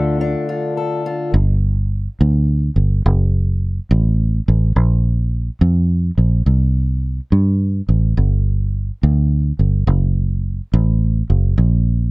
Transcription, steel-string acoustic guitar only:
Already playing: D3 A3 D4 F4 A4
0.21 D4
0.49 F4
0.77 A4
1.06 F4

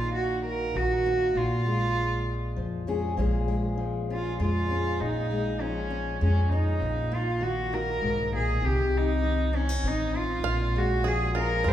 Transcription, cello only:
Already playing: F4
0.15 F#4
0.46 A#4
0.76 F#4
1.37 F4
4.13 F4
4.41 F4
5.01 D#4
5.61 C#4
6.23 C#4
6.53 D#4
7.15 F4
7.43 F#4
7.74 A#4
8.36 G#4
8.65 G4
8.98 D#4
9.56 C#4
9.88 D#4
10.18 F4
10.78 F#4
11.08 G#4
11.39 A#4
11.68 C5

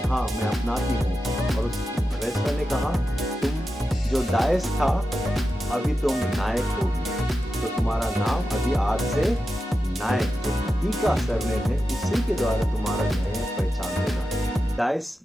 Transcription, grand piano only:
Already playing: G#3 C#4 D#4 F#4 D#5
0.41 G#3 C#4 D#4 F#4 B4
0.76 G#3 C#4 D#4 F#4 B4
1.25 G#3 C#4 D#4 F#4 B4
1.38 G#3 C#4 D#4 F#4 B4
1.62 G#3 C#4 D#4 F#4 B4
2.34 G#3 C#4 D#4 F#4 B4
2.70 G#3 C#4 D#4 F#4 B4
3.18 G#3 C#4 D#4 F#4 B4
3.55 G#3 C#4 D#4 F#4 C#5
3.66 G#3 B3 D#4 F#4 C#5
4.28 G#3 B3 D#4 F#4 A#4
4.63 G#3 B3 D#4 F#4 A#4
4.87 G#3 B3 D#4
5.11 G#3 B3 D#4 F#4 A#4
5.25 G#3 B3 D#4 F#4 A#4
5.49 G#3 B3 D#4 F#4 A#4
6.21 G#3 B3 D#4 F#4 A#4
6.57 G#3 B3 D#4 F#4 A#4
7.05 G#3 B3 D#4 F#4 A#4
7.42 G#3 B3 D#4 F#4 B4
7.53 G#3 C#4 D#4 F#4 D#5
8.15 G#3 C#4 D#4 F#4 B4
8.50 G#3 C#4 D#4 F#4 B4
8.75 G#3 C#4 D#4 F#4
8.98 G#3 C#4 D#4 F#4 B4
9.11 G#3 C#4 D#4 F#4 B4
9.35 G#3 C#4 D#4 F#4 B4
10.09 G#3 C#4 D#4 F#4 B4
10.44 G#3 C#4 D#4 F#4 B4
10.92 G#3 C#4 D#4 F#4 B4
11.30 G#3 C#4 D#4 F#4 C#5
11.40 G#3 B3 D#4 F#4 C#5
12.02 G#3 B3 D#4 F#4 A#4
12.37 G#3 B3 D#4 F#4 A#4
12.62 G#3 B3 D#4 A#4
12.86 G#3 B3 D#4 F#4 A#4
12.99 G#3 B3 D#4 F#4 A#4
13.23 G#3 B3 D#4 F#4 A#4
13.96 G#3 B3 D#4 F#4 A#4
14.31 G#3 B3 D#4 F#4 A#4

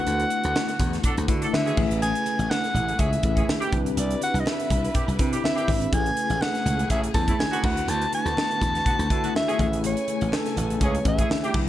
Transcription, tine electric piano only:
Already playing: A3 D4 E4 F#4 B4
1.28 A3 D4 E4 F#4 B4
1.77 A3 C#4 E4 G#4 B4
3.24 A3 C#4 E4 G#4 B4
3.72 C4 D4 E4 G4 B4
5.20 C4 D4 E4 G4 B4
5.68 C4 D4 E4 G4 B4
5.93 A3 C#4 E4 G#4 A4
6.00 B4
7.14 A3 C#4 E4 G#4 B4
7.64 A3 D4 E4 F#4 B4
9.10 A3 D4 E4 F#4 B4
9.59 A3 C#4 E4 G#4 B4
11.05 A3 C#4 E4 G#4 B4
11.54 C4 D4 E4 G4 B4

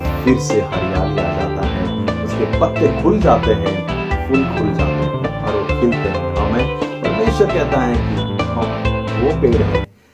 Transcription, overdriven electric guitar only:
0.05 D3 A3 D4 F4
0.28 muted overdriven electric guitar stroke
0.50 muted overdriven electric guitar stroke
0.73 D3 A3 D4 F4
0.96 muted overdriven electric guitar stroke
1.18 D3 A3 D4 F4
1.40 muted overdriven electric guitar stroke
1.63 E3 A3 C4 E4
1.87 muted overdriven electric guitar stroke
2.08 muted overdriven electric guitar stroke
2.31 E3 A3 C4 E4
2.54 muted overdriven electric guitar stroke
2.76 E3 A3 C4 E4
2.99 muted overdriven electric guitar stroke
3.21 E3 G3 B3 E4
3.44 muted overdriven electric guitar stroke
3.67 muted overdriven electric guitar stroke
3.88 E3 G3 B3 E4
4.12 muted overdriven electric guitar stroke
4.34 E3 G3 B3 E4
4.57 muted overdriven electric guitar stroke
4.79 D3 A3 D4 F4
5.02 muted overdriven electric guitar stroke
5.24 muted overdriven electric guitar stroke
5.48 D3 A3 D4 F4
5.70 muted overdriven electric guitar stroke
5.93 D3 A3 D4 F4
6.15 muted overdriven electric guitar stroke
6.38 D3 A3 D4 F4
6.60 muted overdriven electric guitar stroke
6.82 muted overdriven electric guitar stroke
7.04 D3 A3 D4 F4
7.27 muted overdriven electric guitar stroke
7.50 D3 A3 D4 F4
7.73 muted overdriven electric guitar stroke
7.95 E3 A3 C4 E4
8.18 muted overdriven electric guitar stroke
8.40 muted overdriven electric guitar stroke
8.62 E3 A3 C4 E4
8.85 muted overdriven electric guitar stroke
9.08 E3 A3 C4 E4
9.30 muted overdriven electric guitar stroke
9.52 D3 F3 B3 D4
9.74 muted overdriven electric guitar stroke

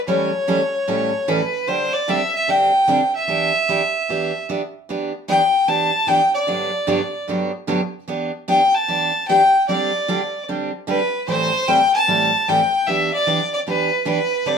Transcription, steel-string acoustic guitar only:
0.07 A2 E3 G3 C#4 E4 A4
0.48 A2 E3 G3 C#4 E4 A4
0.88 A2 E3 G3 C#4 E4 A4
1.28 A2 E3 G3 C#4 E4 A4
1.67 D3 G3 C4 D4 G4
2.08 D3 G3 C4 D4 G4
2.48 D3 G3 C4 D4 G4
2.88 D3 G3 C4 D4 G4
3.28 E3 B3 D4 G4
3.69 E3 B3 D4 G4
4.09 E3 B3 D4 G4
4.49 E3 B3 D4 G4
4.89 E3 B3 D4 G4
5.28 E3 B3 D4 G4
5.68 E3 B3 D4 G4
6.07 E3 B3 D4 G4
6.47 G2 D3 F#3 B3 D4 G4
6.87 G2 D3 F#3 B3 D4 G4
7.28 G2 D3 F#3 B3 D4 G4
7.67 G2 D3 F#3 B3 D4 G4
8.08 E3 B3 D4 G4
8.48 E3 B3 D4 G4
8.88 E3 B3 D4 G4
9.29 E3 B3 D4 G4
9.68 D3 G3 C4 D4 G4
10.08 D3 G3 C4 D4 G4
10.49 D3 G3 C4 D4 G4
10.87 D3 G3 C4 D4 G4
11.28 A2 E3 G3 C4 E4 A4
11.68 A2 E3 G3 C4 E4 A4
12.08 A2 E3 G3 C4 E4 A4
12.48 A2 E3 G3 C4 E4 A4
12.87 E3 B3 D4 G4
13.27 E3 B3 D4 G4
13.67 E3 B3 D4 G4
14.05 E3 B3 D4 G4
14.46 D3 G3 C4 D4 G4

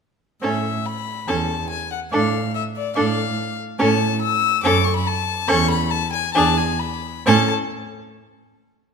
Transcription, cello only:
0.42 A2
1.27 E2
2.12 A2
2.97 A2
3.80 A2
4.64 F#2
5.49 E2
6.35 E2
7.27 A2

